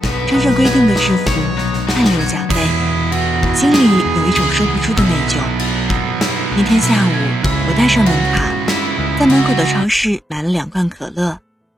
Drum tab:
CC |----------------|x---x---x---x---|x---x---x---x---|x---x---x---x---|
SD |o--oo-o-o-ooooo-|--------o-------|--------o--o----|--------o-------|
BD |o-------o-------|o-----o---------|o-----o---------|o-----o---------|